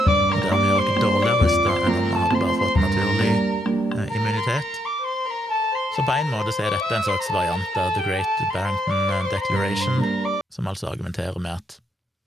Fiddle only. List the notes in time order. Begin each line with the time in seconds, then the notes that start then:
0.05 D5
0.31 A#4
0.50 D5
0.76 C5
1.22 D5
1.41 D5
1.67 C5
1.87 A#4
2.13 A4
2.32 C5
2.45 C5
2.58 C5
2.76 A#4
4.09 A#4
4.55 A#4
5.00 C5
5.26 A#4
5.45 A4
5.72 C5
5.90 A4
6.15 A#4
6.35 C5
6.81 E5
7.05 C5
7.26 A4
7.52 A#4
7.73 A4
7.98 G4
8.13 G4
8.19 A4
8.53 A#4
8.63 C5
8.87 D5
9.08 C5
9.23 C5
9.39 C5
9.55 A#4
9.80 C5
9.99 A#4
10.24 D5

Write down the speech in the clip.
og dermed gjør oss dårligere rusta enn om vi hadde bare fått naturlig eh, immunitet. Så på en måte så er dette en slags variant av The Great Barrington Declaration, som altså argumenterer med at